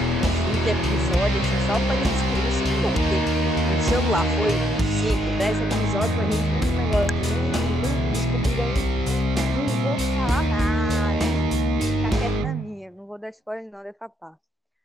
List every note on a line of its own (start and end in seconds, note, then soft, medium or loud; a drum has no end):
0.00 0.14 E1 loud
0.00 0.51 E2 medium
0.00 0.52 B2 medium
0.00 0.53 E3 medium
0.22 0.44 E1 medium
0.22 1.14 E2 medium
0.22 1.13 B2 medium
0.22 1.13 E3 medium
0.22 kick medium
0.22 snare loud
0.22 ride medium
0.52 0.74 E1 loud
0.52 1.12 E2 medium
0.52 1.12 B2 medium
0.52 1.13 E3 medium
0.52 ride medium
0.83 1.04 C#2 medium
0.83 ride medium
1.13 1.35 C2 medium
1.13 2.33 C3 medium
1.13 2.34 G3 medium
1.13 2.35 C4 loud
1.13 kick loud
1.13 ride loud
1.43 1.64 C2 loud
1.43 ride medium
1.74 1.95 C2 medium
1.74 ride medium
2.05 2.26 C2 loud
2.05 2.97 C3 medium
2.05 2.96 G3 medium
2.05 2.96 C4 loud
2.05 kick medium
2.05 snare loud
2.05 ride loud
2.34 2.55 C2 medium
2.34 2.94 C3 medium
2.34 2.95 G3 medium
2.34 2.96 C4 medium
2.34 ride medium
2.65 2.86 C#2 medium
2.65 ride medium
2.95 3.17 D#2 medium
2.95 4.16 D#3 medium
2.95 4.16 A#3 medium
2.95 4.17 D#4 medium
2.95 kick loud
2.95 ride loud
3.26 3.48 D#2 medium
3.26 ride medium
3.57 3.78 D#2 medium
3.57 ride medium
3.87 4.08 D#2 medium
3.87 4.79 D#3 medium
3.87 4.78 A#3 medium
3.87 4.77 D#4 medium
3.87 kick medium
3.87 snare loud
3.87 ride loud
4.17 4.38 D#2 medium
4.17 4.77 D#3 medium
4.17 4.77 A#3 medium
4.17 4.78 D#4 medium
4.17 ride medium
4.48 4.69 A#1 medium
4.48 ride medium
4.78 5.03 G#1 medium
4.78 6.29 G#2 medium
4.78 6.32 G#2 medium
4.78 6.30 D#3 medium
4.78 6.29 G#3 loud
4.78 kick loud
4.78 crash loud
5.10 5.33 G#1 medium
5.10 5.69 G#3 medium
5.10 kick medium
5.10 closed hi-hat medium
5.40 5.87 G#1 medium
5.40 6.63 C4 medium
5.40 closed hi-hat medium
5.71 6.61 G#2 medium
5.71 6.62 D#3 medium
5.71 6.31 G#3 medium
5.71 6.60 G#3 medium
5.71 snare loud
5.71 closed hi-hat medium
6.01 6.25 F2 medium
6.01 6.63 D#4 medium
6.01 closed hi-hat medium
6.30 6.56 D#2 medium
6.30 6.60 G#2 medium
6.30 6.60 D#3 medium
6.30 6.60 G#3 medium
6.30 6.62 G#3 medium
6.30 closed hi-hat medium
6.60 6.86 E1 medium
6.60 8.12 E2 medium
6.60 8.13 B2 medium
6.60 8.15 E3 medium
6.60 8.12 E3 medium
6.60 kick loud
6.60 closed hi-hat medium
6.92 7.16 E1 medium
6.92 7.53 G#3 medium
6.92 kick medium
6.92 closed hi-hat medium
7.23 7.46 E1 medium
7.23 8.46 B3 medium
7.23 closed hi-hat medium
7.52 7.78 E1 medium
7.52 8.45 E2 medium
7.52 8.42 B2 medium
7.52 8.43 E3 medium
7.52 8.15 G#3 medium
7.52 snare loud
7.52 closed hi-hat medium
7.84 8.08 C#2 medium
7.84 8.46 E4 medium
7.84 closed hi-hat medium
8.13 8.38 B1 medium
8.13 8.44 E2 medium
8.13 8.44 B2 medium
8.13 8.43 E3 medium
8.13 8.46 G#3 medium
8.13 closed hi-hat medium
8.44 8.69 C2 loud
8.44 9.96 C3 medium
8.44 9.97 G3 medium
8.44 9.96 C4 loud
8.44 kick loud
8.44 closed hi-hat medium
8.76 8.99 C2 medium
8.76 kick medium
8.76 closed hi-hat medium
9.06 9.54 C2 medium
9.06 closed hi-hat medium
9.36 10.28 G3 medium
9.36 10.26 C4 medium
9.36 snare loud
9.36 closed hi-hat loud
9.40 10.27 C3 medium
9.67 9.91 A#2 medium
9.67 closed hi-hat medium
9.97 10.22 C2 medium
9.97 10.27 C3 medium
9.97 10.27 G3 medium
9.97 10.27 C4 medium
9.97 closed hi-hat medium
10.28 10.52 D#2 medium
10.28 11.80 D#3 medium
10.28 11.80 A#3 loud
10.28 11.79 D#4 medium
10.28 kick loud
10.28 closed hi-hat medium
10.59 10.83 D#2 medium
10.59 kick medium
10.59 closed hi-hat medium
10.89 11.13 D#2 medium
10.89 closed hi-hat medium
11.20 11.44 D#2 medium
11.20 12.11 D#3 medium
11.20 12.11 A#3 medium
11.20 12.11 D#4 medium
11.20 snare loud
11.20 closed hi-hat medium
11.51 11.75 C#2 medium
11.51 closed hi-hat medium
11.80 12.05 G1 medium
11.80 12.10 D#3 medium
11.80 12.10 A#3 medium
11.80 12.10 D#4 medium
11.80 closed hi-hat medium
12.10 12.40 G#1 medium
12.10 12.36 G#2 medium
12.10 12.36 D#3 medium
12.10 12.37 G#3 loud
12.10 kick loud
12.10 snare loud
12.10 splash medium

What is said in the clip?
Uns 20 episódios, assim, só para ele descobrir esse negócio. Porque um celular foi 5, 10 episódios, mas a gente um negócio que nem, nem descobriram ainda. Não vou falar nada, hein? Vou ficar quieto na minha. Não vou dar spoiler não dessa parte.